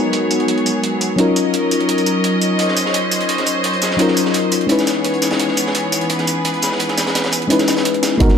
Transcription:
0.00 4.65 F#3 medium
0.00 1.15 G#3 medium
0.00 1.14 B3 medium
0.00 1.16 B3 medium
0.00 1.16 D#4 medium
0.00 1.17 F#4 medium
0.00 1.15 G#4 medium
0.00 1.18 A#4 medium
0.00 1.16 C#5 medium
0.13 closed hi-hat medium
0.13 tambourine soft
0.31 closed hi-hat medium
0.31 tambourine medium
0.40 closed hi-hat soft
0.48 closed hi-hat medium
0.58 closed hi-hat soft
0.66 closed hi-hat medium
0.66 tambourine soft
0.84 closed hi-hat medium
1.01 closed hi-hat medium
1.01 tambourine medium
1.16 3.96 F#3 medium
1.16 3.97 C#4 medium
1.16 4.66 C#4 medium
1.16 3.97 D#4 medium
1.16 3.98 F4 medium
1.16 2.57 A#4 medium
1.16 4.66 D#5 medium
1.16 closed hi-hat medium
1.21 3.98 A#4 medium
1.36 closed hi-hat medium
1.36 tambourine medium
1.54 closed hi-hat medium
1.54 tambourine soft
1.71 closed hi-hat medium
1.71 tambourine medium
1.80 closed hi-hat soft
1.89 closed hi-hat medium
1.98 closed hi-hat soft
1.98 tambourine soft
2.06 closed hi-hat medium
2.06 tambourine medium
2.24 closed hi-hat medium
2.41 closed hi-hat medium
2.41 tambourine medium
2.59 4.67 C5 medium
2.59 closed hi-hat medium
2.68 snare soft
2.77 closed hi-hat medium
2.77 tambourine medium
2.86 snare soft
2.94 closed hi-hat medium
2.94 tambourine soft
3.11 closed hi-hat medium
3.11 tambourine medium
3.21 closed hi-hat soft
3.29 closed hi-hat medium
3.38 snare soft
3.38 closed hi-hat soft
3.46 closed hi-hat medium
3.46 tambourine medium
3.64 closed hi-hat medium
3.73 closed hi-hat soft
3.82 snare medium
3.82 closed hi-hat medium
3.82 tambourine medium
3.91 snare soft
3.97 4.66 F#3 medium
3.97 4.67 C#4 medium
3.97 4.67 D#4 medium
3.97 4.68 F4 medium
3.97 closed hi-hat medium
4.02 4.69 A#4 medium
4.08 snare soft
4.17 closed hi-hat medium
4.17 tambourine medium
4.25 snare soft
4.34 closed hi-hat medium
4.34 tambourine soft
4.52 closed hi-hat medium
4.52 tambourine medium
4.61 closed hi-hat soft
4.67 8.17 E3 medium
4.67 7.46 G#3 medium
4.67 8.17 B3 medium
4.67 7.47 C#4 medium
4.67 7.48 D#4 medium
4.67 7.49 E4 medium
4.67 8.17 G#4 medium
4.67 6.08 C#5 medium
4.67 closed hi-hat medium
4.72 7.49 B4 medium
4.79 snare medium
4.79 closed hi-hat soft
4.79 tambourine soft
4.87 snare medium
4.87 closed hi-hat medium
4.87 tambourine medium
5.04 closed hi-hat medium
5.14 closed hi-hat soft
5.22 snare soft
5.22 closed hi-hat medium
5.22 tambourine medium
5.31 snare loud
5.31 closed hi-hat medium
5.39 closed hi-hat medium
5.48 snare soft
5.57 closed hi-hat medium
5.57 tambourine medium
5.66 snare soft
5.75 closed hi-hat medium
5.75 tambourine soft
5.92 closed hi-hat medium
5.92 tambourine medium
6.01 closed hi-hat soft
6.10 8.18 B4 medium
6.10 closed hi-hat medium
6.19 snare soft
6.19 closed hi-hat soft
6.27 closed hi-hat medium
6.27 tambourine medium
6.45 closed hi-hat medium
6.54 closed hi-hat soft
6.62 snare medium
6.62 closed hi-hat medium
6.62 tambourine medium
6.72 snare soft
6.80 closed hi-hat medium
6.89 snare soft
6.89 closed hi-hat soft
6.97 snare medium
6.97 closed hi-hat medium
6.97 tambourine medium
7.07 snare loud
7.07 closed hi-hat medium
7.15 snare loud
7.15 closed hi-hat loud
7.15 closed hi-hat medium
7.15 tambourine soft
7.24 snare loud
7.24 closed hi-hat medium
7.32 closed hi-hat medium
7.32 tambourine medium
7.42 closed hi-hat soft
7.48 8.16 G#3 medium
7.48 8.18 C#4 medium
7.48 8.18 D#4 medium
7.48 8.19 E4 medium
7.48 closed hi-hat medium
7.52 8.19 B4 medium
7.59 snare medium
7.59 closed hi-hat soft
7.59 tambourine soft
7.68 snare loud
7.68 closed hi-hat medium
7.68 tambourine medium
7.77 snare loud
7.77 closed hi-hat medium
7.85 closed hi-hat loud
7.94 closed hi-hat soft
8.03 snare loud
8.03 closed hi-hat medium
8.03 tambourine medium
8.18 8.38 G#1 loud
8.18 8.38 G#3 loud
8.18 8.38 B3 loud
8.18 8.38 D#4 medium
8.18 8.38 F#4 loud
8.18 kick loud
8.18 closed hi-hat medium
8.23 8.38 A#4 loud
8.29 snare soft
8.29 closed hi-hat soft

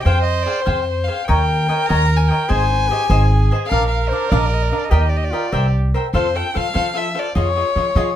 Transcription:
0.04 0.45 F2 medium
0.04 0.18 G#4 medium
0.04 1.03 C5 loud
0.04 0.18 C5 medium
0.04 0.18 F5 medium
0.04 0.22 G5 medium
0.04 0.18 G5 medium
0.23 0.44 D#5 medium
0.43 0.58 G#4 medium
0.43 0.59 C5 medium
0.43 0.63 D5 medium
0.47 0.59 F5 medium
0.47 0.59 G5 medium
0.61 1.05 C5 medium
0.65 1.07 F2 medium
0.65 0.79 G#4 medium
0.65 0.79 C5 medium
0.65 0.79 F5 medium
0.65 0.79 G5 medium
1.04 1.20 G#4 soft
1.04 1.20 C5 medium
1.04 1.26 F5 medium
1.09 1.20 F5 soft
1.09 1.21 G5 medium
1.24 1.41 C#5 medium
1.24 1.41 D#5 medium
1.24 1.88 G5 loud
1.29 1.69 D#2 medium
1.29 1.67 A#4 medium
1.29 1.41 G5 medium
1.29 1.41 A#5 medium
1.68 2.51 A#4 loud
1.68 1.81 C#5 medium
1.68 1.81 D#5 medium
1.68 1.81 G5 medium
1.68 1.82 A#5 medium
1.86 2.29 D#2 loud
1.86 2.02 C#5 medium
1.86 2.02 D#5 medium
1.86 2.02 G5 medium
1.86 2.18 A#5 loud
1.86 2.02 A#5 medium
2.16 2.29 G#5 medium
2.28 2.41 C#5 soft
2.28 2.42 D#5 medium
2.28 2.51 G5 loud
2.28 2.42 G5 medium
2.28 2.43 A#5 medium
2.49 2.89 G#1 medium
2.49 2.62 G#4 medium
2.49 2.90 C5 loud
2.49 2.62 C5 medium
2.49 2.62 D#5 medium
2.49 3.51 G#5 loud
2.49 2.62 G#5 medium
2.89 3.11 G4 medium
2.89 3.03 G#4 medium
2.89 3.03 C5 medium
2.89 3.03 D#5 medium
2.89 3.03 G#5 medium
3.10 3.49 G#1 loud
3.10 3.71 G#4 medium
3.10 3.23 G#4 medium
3.10 3.23 C5 medium
3.10 3.23 D#5 medium
3.10 3.23 G#5 loud
3.51 3.63 G#4 medium
3.51 3.63 C5 medium
3.51 3.63 D#5 medium
3.51 3.64 G#5 medium
3.66 4.92 A#4 loud
3.66 3.87 F5 loud
3.71 4.10 A#1 medium
3.71 3.83 D4 medium
3.71 3.83 A#4 medium
3.71 3.84 D5 medium
3.71 3.84 F5 medium
3.88 4.10 F5 medium
4.09 4.23 D4 medium
4.09 4.23 A#4 medium
4.09 4.31 C5 medium
4.09 4.24 D5 medium
4.09 4.23 F5 medium
4.29 4.70 A#1 loud
4.29 4.44 D4 medium
4.29 4.44 A#4 medium
4.29 4.40 D5 medium
4.29 4.44 D5 medium
4.29 4.44 F5 medium
4.38 4.47 D#5 medium
4.46 4.55 D5 medium
4.53 4.64 D#5 medium
4.62 4.71 D5 medium
4.69 4.83 D4 medium
4.69 4.83 A#4 soft
4.69 4.84 D5 medium
4.69 4.79 D#5 medium
4.69 4.83 F5 soft
4.78 4.86 D5 medium
4.84 4.95 D#5 medium
4.90 5.31 D#2 loud
4.90 5.32 G4 loud
4.90 5.03 G4 medium
4.90 5.03 A#4 medium
4.90 5.02 D5 medium
4.90 5.03 D#5 loud
4.90 5.04 G5 medium
5.01 5.11 D#5 medium
5.09 5.18 D5 medium
5.17 5.25 D#5 medium
5.24 5.72 D5 medium
5.31 5.54 F4 medium
5.31 5.44 G4 soft
5.31 5.44 A#4 medium
5.31 5.44 D#5 medium
5.31 5.45 G5 medium
5.52 5.92 C2 medium
5.52 5.93 G4 medium
5.52 5.65 A#4 medium
5.52 5.65 C5 medium
5.52 5.65 E5 medium
5.52 5.65 G5 medium
5.94 6.06 A#4 medium
5.94 6.06 C5 medium
5.94 6.06 E5 medium
5.94 6.06 G5 medium
6.14 6.40 F2 medium
6.14 6.26 F4 medium
6.14 6.26 A4 medium
6.14 6.37 C5 loud
6.14 6.26 C5 medium
6.14 6.27 F5 loud
6.34 6.46 F4 soft
6.34 6.47 A4 medium
6.34 6.47 C5 soft
6.34 6.47 F5 soft
6.34 6.58 G5 medium
6.54 6.68 F3 medium
6.54 6.66 F4 medium
6.54 6.66 A4 medium
6.54 6.67 C5 medium
6.54 6.67 F5 medium
6.54 6.98 F5 loud
6.74 7.15 F3 medium
6.74 6.87 F4 medium
6.74 6.87 A4 medium
6.74 6.87 C5 medium
6.74 6.87 F5 medium
6.94 7.07 F4 soft
6.94 7.07 A4 medium
6.94 7.07 C5 medium
6.94 7.20 E5 medium
6.94 7.08 F5 soft
7.14 7.26 F4 soft
7.14 7.27 A4 medium
7.14 7.27 C5 medium
7.14 7.27 F5 soft
7.19 7.37 D5 medium
7.35 7.62 F2 medium
7.35 7.48 F4 medium
7.35 7.48 G#4 medium
7.35 7.48 C#5 medium
7.35 8.15 C#5 loud
7.35 7.48 D#5 medium
7.56 7.68 F4 soft
7.56 7.68 G#4 soft
7.56 7.68 C#5 soft
7.56 7.69 D#5 soft
7.76 7.89 F3 medium
7.76 7.88 F4 medium
7.76 7.88 G#4 medium
7.76 7.88 C#5 medium
7.76 7.88 D#5 medium
7.95 8.15 F3 loud
7.95 8.08 F4 medium
7.95 8.08 G#4 medium
7.95 8.09 C#5 medium
7.95 8.09 D#5 medium

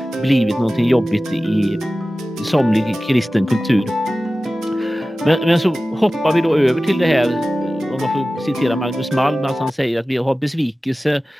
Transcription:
0.00 0.13 C4 medium
0.00 0.14 E4 medium
0.00 0.50 D5 medium
0.00 0.50 E5 medium
0.00 0.31 A5 medium
0.12 0.48 C4 medium
0.12 0.50 G4 medium
0.12 0.30 C5 medium
0.12 maracas medium
0.32 0.69 C5 medium
0.32 0.88 G5 medium
0.50 0.56 D4 medium
0.50 0.88 A5 medium
0.50 1.07 C6 medium
0.50 maracas medium
0.68 1.07 E3 medium
0.68 1.40 E4 medium
0.68 0.88 G4 medium
0.68 maracas medium
0.88 1.43 E4 medium
1.07 1.63 B4 medium
1.07 maracas medium
1.25 1.63 E3 medium
1.25 maracas medium
1.44 2.00 E4 medium
1.44 1.62 F#4 medium
1.62 2.00 F#4 medium
1.62 2.00 G4 medium
1.62 maracas medium
1.81 2.19 G3 medium
1.81 2.53 E4 medium
1.81 2.19 F#4 medium
1.81 maracas medium
2.01 2.38 G3 medium
2.19 2.36 G4 medium
2.19 2.75 A4 medium
2.19 maracas medium
2.37 2.75 D4 medium
2.37 2.55 G4 medium
2.37 maracas medium
2.56 3.53 D4 medium
2.56 2.94 G4 medium
2.56 3.13 B4 medium
2.75 3.32 C5 medium
2.75 maracas medium
2.93 3.31 D4 medium
2.93 3.50 E5 medium
2.93 maracas medium
3.12 3.69 B4 medium
3.12 3.69 D5 medium
3.32 3.88 C4 medium
3.50 3.87 G3 medium
3.50 3.88 G3 medium
3.50 3.88 B4 loud
3.50 maracas medium
3.69 4.25 G4 medium
3.69 4.25 A4 medium
3.87 4.07 A4 loud
3.87 4.25 B4 medium
3.87 maracas medium
4.06 4.44 G3 medium
4.06 4.44 A3 medium
4.06 4.45 F#4 loud
4.06 maracas medium
4.25 4.62 A3 medium
4.25 4.81 F#5 medium
4.43 5.01 E4 loud
4.43 4.61 A4 medium
4.43 5.00 B4 medium
4.43 maracas medium
4.62 5.00 E4 medium
4.62 4.80 A4 medium
4.62 maracas medium
4.81 5.18 A4 medium
4.81 5.37 C5 medium
5.00 5.07 E4 medium
5.00 5.55 D5 medium
5.00 5.56 G5 medium
5.18 5.56 E4 medium
5.18 6.16 E4 medium
5.18 maracas medium
5.37 5.94 C5 medium
5.37 5.93 E5 medium
5.56 6.12 D5 medium
5.56 maracas medium
5.74 6.12 A3 medium
5.74 maracas medium
5.94 6.30 A4 medium
6.12 6.30 D4 medium
6.12 6.48 C5 medium
6.12 6.50 C5 medium
6.12 maracas medium
6.30 6.68 E3 medium
6.30 6.70 E4 medium
6.30 6.68 A4 medium
6.30 maracas medium
6.49 6.87 E3 medium
6.49 7.06 C5 medium
6.68 6.86 E4 medium
6.68 7.24 F#4 medium
6.68 6.88 G4 medium
6.68 maracas medium
6.87 7.24 B3 medium
6.87 7.04 E4 medium
6.87 7.26 E4 medium
6.87 maracas medium
7.05 7.43 E4 medium
7.05 7.61 G4 medium
7.24 7.77 D4 medium
7.24 7.62 A4 medium
7.24 7.80 D5 medium
7.24 maracas medium
7.42 7.80 G3 medium
7.42 7.62 B3 medium
7.42 7.80 C5 medium
7.42 maracas medium
7.61 8.18 B4 medium
7.61 8.18 D5 medium
7.80 8.01 F#4 medium
7.80 8.36 C5 medium
7.80 maracas medium
7.99 8.36 G3 medium
7.99 8.37 A4 medium
7.99 maracas medium
8.17 8.54 G4 medium
8.17 8.74 A4 medium
8.36 8.56 G4 medium
8.36 8.73 B4 medium
8.36 8.74 B4 medium
8.55 8.92 C4 medium
8.55 8.93 E4 medium
8.55 8.92 G4 medium
8.55 maracas medium
8.74 9.11 C4 medium
8.74 9.30 A5 medium
8.92 8.99 E4 medium
8.92 9.10 C5 medium
8.92 9.49 D5 medium
8.92 maracas medium
9.11 9.48 G4 medium
9.11 9.50 G4 medium
9.11 9.29 C5 medium
9.11 maracas medium
9.30 9.67 C5 medium
9.30 9.70 E5 medium
9.48 9.69 A4 medium
9.48 9.70 F#5 medium
9.48 9.70 B5 medium
9.48 maracas medium

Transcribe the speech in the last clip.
blivit någonting jobbigt i somlig kristen kultur. Men, men så hoppar vi då över till det här, eh, om man får citera Magnus Malm, alltså han säger att vi har besvikelse,